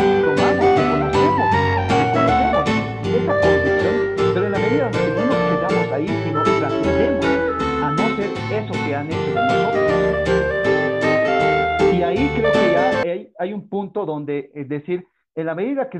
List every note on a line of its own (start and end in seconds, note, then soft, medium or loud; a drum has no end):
0.00 0.20 G2 loud
0.00 0.20 D3 medium
0.00 0.20 F#3 medium
0.00 0.20 B3 medium
0.00 0.21 D4 medium
0.00 0.21 G4 medium
0.00 0.23 G5 loud
0.22 0.39 B4 medium
0.22 muted upright bass stroke soft
0.36 0.73 F#2 loud
0.36 0.48 D3 medium
0.36 0.48 F#3 loud
0.36 0.49 B3 loud
0.36 0.49 D4 loud
0.36 0.49 G4 loud
0.36 0.63 D5 loud
0.61 0.76 B3 medium
0.61 0.75 D4 medium
0.61 0.74 G4 medium
0.61 0.79 F#5 loud
0.75 1.12 D2 medium
0.75 0.97 D3 medium
0.75 0.97 F#3 medium
0.75 0.97 B3 medium
0.75 0.97 D4 medium
0.75 0.97 G4 medium
0.75 1.03 E5 loud
1.02 1.17 G5 loud
1.13 1.50 G1 loud
1.13 1.24 D3 loud
1.13 1.24 F#3 medium
1.13 1.25 B3 loud
1.13 1.25 D4 loud
1.13 1.25 G4 loud
1.13 1.40 B5 loud
1.38 1.55 A5 loud
1.51 1.88 F#1 loud
1.51 1.72 C#3 medium
1.51 1.72 F#3 medium
1.51 1.73 A#3 medium
1.51 1.73 C#4 medium
1.51 1.73 F#4 medium
1.51 1.79 A#5 loud
1.77 1.93 G5 loud
1.89 2.26 A#1 loud
1.89 2.00 C#3 medium
1.89 2.00 F#3 loud
1.89 2.00 A#3 loud
1.89 2.01 C#4 loud
1.89 2.01 F#4 loud
1.89 2.14 F#5 medium
2.14 2.28 A#3 medium
2.14 2.27 C#4 medium
2.14 2.27 F#4 medium
2.14 2.30 E5 loud
2.26 2.63 D2 medium
2.26 2.48 D3 medium
2.26 2.48 A3 medium
2.26 2.49 C4 medium
2.26 2.49 F#4 medium
2.26 2.49 A4 medium
2.26 2.51 F#5 loud
2.53 2.61 D5 loud
2.65 3.02 A1 loud
2.65 2.76 D3 medium
2.65 2.77 A3 loud
2.65 2.77 C4 loud
2.65 2.77 F#4 loud
2.65 2.77 A4 loud
3.03 3.33 G1 medium
3.03 3.25 D3 medium
3.03 3.25 F3 medium
3.03 3.25 A#3 medium
3.03 3.25 D4 medium
3.03 3.25 G4 medium
3.29 3.84 D5 loud
3.40 3.72 F1 medium
3.40 3.53 D3 medium
3.40 3.53 F3 medium
3.40 3.53 A#3 medium
3.40 3.53 D4 medium
3.40 3.53 G4 loud
3.65 3.78 A#3 soft
3.65 3.79 D4 medium
3.65 3.78 G4 medium
3.78 4.11 G1 medium
3.78 4.00 D3 medium
3.78 4.00 F3 medium
3.78 4.00 A#3 medium
3.78 4.01 D4 medium
3.78 4.01 G4 medium
3.82 4.17 A#4 loud
4.16 4.49 A1 medium
4.16 4.28 D3 medium
4.16 4.29 F3 medium
4.16 4.29 A#3 medium
4.16 4.29 D4 medium
4.16 4.29 G4 medium
4.16 4.34 A4 medium
4.34 4.44 A4 medium
4.43 4.94 A#4 medium
4.54 5.15 A#1 medium
4.54 4.76 D3 medium
4.54 4.76 F3 medium
4.54 4.76 A#3 medium
4.54 4.77 D4 medium
4.54 4.77 A4 medium
4.93 5.04 D3 medium
4.93 5.05 F3 medium
4.93 5.05 A#3 medium
4.93 5.05 D4 medium
4.93 5.05 A4 medium
4.93 5.19 C5 medium
5.17 5.30 A#3 soft
5.17 5.31 D4 soft
5.17 5.30 A4 medium
5.17 5.93 D5 loud
5.30 5.63 C2 medium
5.30 5.52 D3 medium
5.30 5.52 F3 medium
5.30 5.53 A#3 medium
5.30 5.53 D4 medium
5.30 5.53 A4 medium
5.69 6.01 A#1 medium
5.69 5.80 D3 medium
5.69 5.80 F3 medium
5.69 5.81 A#3 medium
5.69 5.81 D4 loud
5.69 5.81 A4 medium
6.07 6.68 A1 medium
6.07 6.28 E3 medium
6.07 6.29 G3 medium
6.07 6.29 C#4 medium
6.07 6.29 E4 medium
6.07 6.29 A4 medium
6.34 6.68 A4 medium
6.45 6.56 E3 medium
6.45 6.57 G3 medium
6.45 6.57 C#4 medium
6.45 6.57 E4 medium
6.45 6.57 A4 medium
6.69 6.83 C#4 soft
6.69 6.83 E4 medium
6.69 6.83 A4 medium
6.83 7.44 E1 medium
6.83 7.04 E3 medium
6.83 7.05 G3 medium
6.83 7.05 C#4 medium
6.83 7.05 E4 medium
6.83 7.05 A4 medium
6.83 7.26 C#5 loud
7.22 7.33 E3 medium
7.22 7.33 G3 medium
7.22 7.33 C#4 loud
7.22 7.33 E4 medium
7.22 7.33 A4 medium
7.22 7.50 B4 medium
7.49 8.23 A4 medium
7.58 8.20 D2 medium
7.58 7.81 D3 medium
7.58 7.81 A3 medium
7.58 7.81 C4 medium
7.58 7.81 F#4 medium
7.58 7.81 A4 medium
7.97 8.09 D3 medium
7.97 8.09 A3 medium
7.97 8.09 C4 medium
7.97 8.09 F#4 medium
7.97 8.09 A4 loud
8.21 8.35 C4 soft
8.21 8.35 F#4 medium
8.21 8.35 A4 medium
8.35 8.96 A1 medium
8.35 8.56 D3 medium
8.35 8.57 A3 medium
8.35 8.57 C4 medium
8.35 8.57 F#4 medium
8.35 8.57 A4 medium
8.73 8.84 D3 medium
8.73 8.85 A3 medium
8.73 8.85 C4 medium
8.73 8.85 F#4 medium
8.73 8.85 A4 medium
9.10 9.71 G1 medium
9.10 9.32 D3 medium
9.10 9.32 F3 medium
9.10 9.33 A#3 medium
9.10 9.33 D4 medium
9.10 9.33 G4 medium
9.36 9.77 F5 medium
9.49 9.60 D3 medium
9.49 9.61 F3 medium
9.49 9.61 A#3 medium
9.49 9.61 D4 medium
9.49 9.61 G4 medium
9.73 9.87 A#3 medium
9.73 9.87 D4 medium
9.73 9.87 G4 medium
9.73 9.91 D#5 medium
9.86 10.47 D2 medium
9.86 10.09 D3 medium
9.86 10.09 F3 medium
9.86 10.09 A#3 medium
9.86 10.09 D4 medium
9.86 10.09 G4 medium
9.86 10.12 D5 loud
10.13 10.25 D5 medium
10.25 10.37 D3 medium
10.25 10.37 F3 medium
10.25 10.37 A#3 medium
10.25 10.37 D4 medium
10.25 10.37 G4 medium
10.25 10.52 C5 medium
10.50 11.05 D5 loud
10.63 11.24 A1 medium
10.63 10.85 D#3 medium
10.63 10.85 G3 medium
10.63 10.85 C4 medium
10.63 10.86 G4 medium
10.63 10.86 A4 medium
11.01 11.13 D#3 medium
11.01 11.13 G3 medium
11.01 11.13 C4 medium
11.01 11.13 G4 medium
11.01 11.13 A4 medium
11.01 11.26 D#5 medium
11.25 11.39 C4 soft
11.25 11.39 G4 soft
11.25 11.39 A4 medium
11.25 11.98 F5 medium
11.39 12.00 D#2 medium
11.39 11.61 D#3 medium
11.39 11.61 G3 medium
11.39 11.61 C4 medium
11.39 11.61 G4 medium
11.39 11.62 A4 medium
11.79 11.89 D#3 medium
11.79 11.89 G3 medium
11.79 11.90 C4 medium
11.79 11.90 G4 medium
11.79 11.90 A4 medium
12.15 12.76 D2 medium
12.15 12.37 D3 medium
12.15 12.37 A3 medium
12.15 12.37 C4 medium
12.15 12.37 F#4 medium
12.15 12.37 A4 medium
12.44 12.96 D5 loud
12.53 12.65 D3 medium
12.53 12.65 A3 medium
12.53 12.65 C4 loud
12.53 12.65 F#4 medium
12.53 12.65 A4 medium
12.77 12.91 C4 medium
12.77 12.91 F#4 medium
12.77 12.91 A4 medium
12.91 13.03 A1 medium
12.91 13.03 D3 medium
12.91 13.03 A3 medium
12.91 13.03 C4 medium
12.91 13.03 F#4 medium
12.91 13.03 A4 medium
12.91 13.03 C5 loud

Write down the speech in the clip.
tomamos, reconocemos, reconocemos esa condición, pero en la medida en que no nos quedamos ahí, sino trascendemos a no ser eso que han hecho de nosotros. Y ahí creo que ya hay, un punto donde, es decir, en la medida que